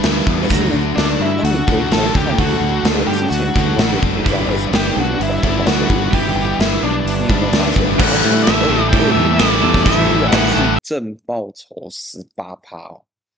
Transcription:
Already playing: clean electric guitar G3 B3 D4 E4 B4
0.02 fingered electric bass D2, clean electric guitar E3, overdriven electric guitar G3 B3 D4 B4, snare, open hi-hat
0.27 fingered electric bass E2, clean electric guitar B3, kick
0.49 fingered electric bass D2, overdriven electric guitar D3 D4 F#4 A4, clean electric guitar D3 F#3 A3 D4 F#4, kick, open hi-hat
0.54 clean electric guitar A4
0.74 fingered electric bass D2
0.96 fingered electric bass D2, clean electric guitar A3, lead electric guitar D4, snare, open hi-hat
1.20 fingered electric bass G2, clean electric guitar D4, lead electric guitar E4
1.43 fingered electric bass D2, clean electric guitar A3, lead electric guitar F#4, open hi-hat
1.67 fingered electric bass D2, overdriven electric guitar D3 D4 F#4 A4, clean electric guitar D4, kick
1.90 fingered electric bass A1, overdriven electric guitar D3 D4 F#4 A4, clean electric guitar F#3, lead electric guitar A4, snare, open hi-hat
2.15 fingered electric bass D2, clean electric guitar A3, lead electric guitar G4, kick
2.36 fingered electric bass D2, overdriven electric guitar D3 D4 F#4 A4, clean electric guitar D3 F#3 A3 D4, lead electric guitar F#4, kick, open hi-hat
2.41 clean electric guitar F#4 A4
2.60 fingered electric bass D2
2.83 fingered electric bass D2, clean electric guitar A3, snare, open hi-hat
3.07 fingered electric bass G2, clean electric guitar D4, lead electric guitar G4
3.30 fingered electric bass D2, clean electric guitar A3, lead electric guitar F#4, open hi-hat
3.54 fingered electric bass D2, overdriven electric guitar D3 D4 F#4 A4, clean electric guitar D4, kick
3.78 fingered electric bass A1, overdriven electric guitar D3 D4 F#4 A4, clean electric guitar F#3, snare, open hi-hat
4.02 fingered electric bass F#1, clean electric guitar A3, kick
4.24 fingered electric bass G1, clean electric guitar E3 G3 D4 E4 B4, overdriven electric guitar G3 B3 D4 B4, kick, open hi-hat
4.48 fingered electric bass G1
4.71 fingered electric bass G1, clean electric guitar B3, lead electric guitar G4, snare, open hi-hat
4.95 fingered electric bass B1, clean electric guitar D4
5.00 lead electric guitar F#4
5.19 fingered electric bass G1, clean electric guitar B3, lead electric guitar E4, open hi-hat
5.42 fingered electric bass G1, overdriven electric guitar G3 B3 D4 B4, clean electric guitar D4, lead electric guitar E4, kick
5.65 fingered electric bass D2, clean electric guitar E3, overdriven electric guitar G3 B3 D4 B4, lead electric guitar F#4, snare, open hi-hat
5.90 fingered electric bass G1, clean electric guitar B3, kick
6.11 fingered electric bass G1, clean electric guitar E3 G3 D4 E4, overdriven electric guitar G3 B3 D4 B4, lead electric guitar G4, kick, open hi-hat
6.15 clean electric guitar B4
6.35 fingered electric bass G1
6.59 fingered electric bass G1, clean electric guitar B3, lead electric guitar E4, snare, open hi-hat
6.83 fingered electric bass B1, lead electric guitar D4, clean electric guitar D4
7.05 fingered electric bass G1, clean electric guitar B3, open hi-hat
7.29 fingered electric bass G1, overdriven electric guitar G3 B3 D4 B4, clean electric guitar D4, kick
7.52 fingered electric bass D2, clean electric guitar E3, overdriven electric guitar G3 B3 D4 B4, snare, open hi-hat
7.76 fingered electric bass G1, clean electric guitar B3, kick
7.98 fingered electric bass A1, overdriven electric guitar A2 E3 G3 A3 C#4 G4, clean electric guitar A2 D3 E3 G3 E4 A4, lead electric guitar F#5, kick, crash
8.24 fingered electric bass A2, clean electric guitar A3
8.43 fingered electric bass A1, clean electric guitar A2 D3 E3 G3, overdriven electric guitar E3 G3 C#4, lead electric guitar E5, snare, crash
8.48 clean electric guitar E4 A4, overdriven electric guitar G4
8.68 fingered electric bass A1, overdriven electric guitar G3 C#4 G4, clean electric guitar G3 A3 E4 A4
8.89 overdriven electric guitar A2 E3 G3 C#4, clean electric guitar G3, lead electric guitar G5, kick, crash
8.93 fingered electric bass A2, clean electric guitar E4 G4 A4, overdriven electric guitar G4
9.12 overdriven electric guitar A3 G4, lead electric guitar E5
9.16 fingered electric bass E2, overdriven electric guitar A2 E3 G3 C#4
9.34 lead electric guitar D#5
9.38 fingered electric bass A1, overdriven electric guitar A2 E3 G3 A3 C#4 G4, clean electric guitar G3 E4 G4 A4, snare, crash
9.51 lead electric guitar D5
9.62 fingered electric bass E2, clean electric guitar G3 A3 E4 A4
9.74 kick, snare
9.83 fingered electric bass A1, overdriven electric guitar A2 E3 G3 C#4, clean electric guitar A2 D3 E3 G3, lead electric guitar E5, kick, crash
9.87 overdriven electric guitar A3 G4, clean electric guitar E4 A4
10.08 clean electric guitar A3
10.28 clean electric guitar A2 D3 E3, overdriven electric guitar E3 G3, lead electric guitar F#5, crash
10.32 fingered electric bass A1, clean electric guitar G3 E4 A4, overdriven electric guitar C#4 G4, snare
10.53 fingered electric bass A1, clean electric guitar A3 E4 A4, overdriven electric guitar G4, lead electric guitar F#5
10.57 clean electric guitar G3, overdriven electric guitar G3 C#4

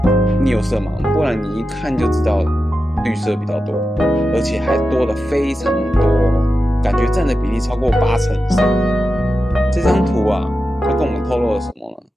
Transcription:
0.04 upright bass G#1, grand piano F#3 C4 D#4 G#4 C5
1.00 upright bass G1
1.04 grand piano G#4
1.97 upright bass D#2, grand piano D#4 F#4 G#4
2.02 grand piano F#4
2.47 grand piano D#6
2.72 grand piano C6
2.97 upright bass G#2, grand piano G#5
3.23 grand piano F#5
3.49 grand piano D#5
3.73 grand piano C5
3.97 upright bass C#2, grand piano E3 B3 C#4 G#4 D#5
4.02 grand piano B4
4.67 grand piano E4 G#4 C#5
5.60 grand piano B3 E4
5.66 grand piano C#5
5.93 upright bass G#1, grand piano G#4
5.99 grand piano B3 E4
6.93 grand piano F#4
6.97 grand piano B3
7.88 upright bass G#1
7.92 grand piano A#4 B4 F#5
8.50 grand piano F#3 G#3
8.58 grand piano B3 G#4 B4 D#5
8.62 grand piano F#4
9.18 upright bass B1
9.50 upright bass C2
9.55 grand piano D#5
9.83 upright bass C#2, grand piano F3 A3 B3 C#4 A4
9.89 grand piano F4
10.82 grand piano B3 F4 G#4

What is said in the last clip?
你有色盲，不然你一看就知道绿色比较多，而且还多了非常多哦，感觉占的比例超过八成以上。这张图啊，它跟我们透露了什么呢？